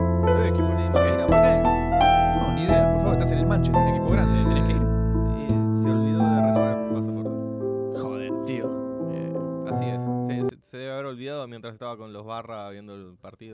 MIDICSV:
0, 0, Header, 1, 3, 480
1, 0, Start_track
1, 0, Key_signature, 0, "minor"
1, 0, Tempo, 700935
1, 880, Time_signature, 4, 2, 24, 8
1, 7185, End_track
2, 0, Start_track
2, 0, Title_t, "Grand piano"
2, 0, Program_c, 0, 0
2, 0, Control_c, 0, 64, 127
2, 0, Note_on_c, 0, 53, 63
2, 0, Note_on_c, 0, 60, 54
2, 0, Note_on_c, 0, 64, 59
2, 0, Note_on_c, 0, 69, 50
2, 0, Note_on_c, 0, 81, 65
2, 0, Note_on_c, 0, 83, 84
2, 0, Note_on_c, 0, 84, 91
2, 135, Note_off_c, 0, 60, 0
2, 147, Note_off_c, 0, 69, 0
2, 157, Note_on_c, 0, 69, 61
2, 186, Note_on_c, 0, 71, 82
2, 390, Note_off_c, 0, 64, 0
2, 400, Note_on_c, 0, 64, 52
2, 641, Note_on_c, 0, 60, 52
2, 657, Note_on_c, 0, 74, 88
2, 667, Note_off_c, 0, 71, 0
2, 853, Note_off_c, 0, 53, 0
2, 856, Note_off_c, 0, 69, 0
2, 865, Note_off_c, 0, 64, 0
2, 872, Note_off_c, 0, 74, 0
2, 873, Note_off_c, 0, 60, 0
2, 877, Note_on_c, 0, 52, 66
2, 887, Control_c, 0, 64, 0
2, 890, Note_off_c, 0, 81, 0
2, 890, Note_off_c, 0, 84, 0
2, 891, Note_off_c, 0, 83, 0
2, 903, Note_on_c, 0, 76, 102
2, 909, Note_on_c, 0, 69, 67
2, 1018, Control_c, 0, 64, 127
2, 1119, Note_on_c, 0, 59, 52
2, 1128, Note_on_c, 0, 81, 89
2, 1138, Note_off_c, 0, 76, 0
2, 1314, Note_on_c, 0, 77, 64
2, 1321, Note_off_c, 0, 81, 0
2, 1361, Note_off_c, 0, 77, 0
2, 1367, Note_on_c, 0, 62, 50
2, 1374, Note_on_c, 0, 79, 108
2, 1599, Note_off_c, 0, 52, 0
2, 1609, Note_on_c, 0, 52, 51
2, 1816, Note_off_c, 0, 59, 0
2, 1825, Note_off_c, 0, 69, 0
2, 1828, Note_off_c, 0, 62, 0
2, 1834, Note_off_c, 0, 52, 0
2, 1842, Note_on_c, 0, 76, 79
2, 1844, Note_on_c, 0, 52, 62
2, 1848, Control_c, 0, 64, 0
2, 1852, Note_on_c, 0, 80, 60
2, 1860, Note_off_c, 0, 79, 0
2, 1965, Control_c, 0, 64, 127
2, 2093, Note_on_c, 0, 47, 50
2, 2314, Note_off_c, 0, 52, 0
2, 2324, Note_on_c, 0, 52, 48
2, 2560, Note_on_c, 0, 81, 79
2, 2571, Note_on_c, 0, 56, 50
2, 2571, Note_on_c, 0, 72, 56
2, 2581, Note_off_c, 0, 76, 0
2, 2777, Note_off_c, 0, 80, 0
2, 2783, Note_off_c, 0, 47, 0
2, 2786, Note_off_c, 0, 52, 0
2, 2797, Note_off_c, 0, 56, 0
2, 2807, Control_c, 0, 64, 0
2, 2817, Note_on_c, 0, 57, 60
2, 2947, Control_c, 0, 64, 127
2, 3050, Note_on_c, 0, 64, 51
2, 3278, Note_off_c, 0, 57, 0
2, 3288, Note_on_c, 0, 57, 45
2, 3513, Note_off_c, 0, 64, 0
2, 3523, Note_on_c, 0, 64, 41
2, 3760, Note_off_c, 0, 57, 0
2, 3771, Note_on_c, 0, 57, 50
2, 3992, Note_off_c, 0, 64, 0
2, 4003, Note_on_c, 0, 64, 51
2, 4212, Note_off_c, 0, 81, 0
2, 4217, Note_off_c, 0, 72, 0
2, 4236, Note_off_c, 0, 57, 0
2, 4245, Note_on_c, 0, 79, 58
2, 4247, Note_on_c, 0, 57, 49
2, 4353, Note_off_c, 0, 79, 0
2, 4364, Note_on_c, 0, 76, 54
2, 4473, Note_off_c, 0, 76, 0
2, 4480, Note_off_c, 0, 64, 0
2, 4490, Note_on_c, 0, 64, 49
2, 4492, Note_on_c, 0, 74, 65
2, 4709, Note_off_c, 0, 57, 0
2, 4709, Note_off_c, 0, 74, 0
2, 4717, Note_off_c, 0, 64, 0
2, 4725, Note_on_c, 0, 45, 49
2, 4726, Control_c, 0, 64, 0
2, 4831, Control_c, 0, 64, 127
2, 4966, Note_on_c, 0, 60, 40
2, 5207, Note_on_c, 0, 67, 43
2, 5433, Note_off_c, 0, 60, 0
2, 5444, Note_on_c, 0, 60, 37
2, 5678, Note_on_c, 0, 64, 44
2, 5904, Note_off_c, 0, 60, 0
2, 5915, Note_on_c, 0, 60, 43
2, 6137, Note_off_c, 0, 67, 0
2, 6160, Note_on_c, 0, 52, 41
2, 6393, Note_off_c, 0, 60, 0
2, 6403, Note_on_c, 0, 60, 41
2, 6613, Note_off_c, 0, 64, 0
2, 6616, Note_off_c, 0, 45, 0
2, 6626, Note_off_c, 0, 52, 0
2, 6635, Note_off_c, 0, 60, 0
2, 6645, Note_on_c, 0, 47, 53
2, 6648, Control_c, 0, 64, 0
2, 6782, Control_c, 0, 64, 127
2, 6892, Note_on_c, 0, 59, 41
2, 7126, Note_on_c, 0, 67, 47
2, 7185, Note_off_c, 0, 47, 0
2, 7185, Note_off_c, 0, 59, 0
2, 7185, Note_off_c, 0, 67, 0
2, 7185, End_track
3, 0, Start_track
3, 0, Title_t, "Fingered electric bass"
3, 0, Program_c, 1, 33
3, 0, Note_on_c, 1, 41, 86
3, 760, Note_off_c, 1, 41, 0
3, 878, Note_on_c, 1, 28, 89
3, 1716, Note_off_c, 1, 28, 0
3, 1837, Note_on_c, 1, 28, 87
3, 2675, Note_off_c, 1, 28, 0
3, 2795, Note_on_c, 1, 33, 80
3, 3634, Note_off_c, 1, 33, 0
3, 3761, Note_on_c, 1, 45, 75
3, 4599, Note_off_c, 1, 45, 0
3, 7185, End_track
0, 0, End_of_file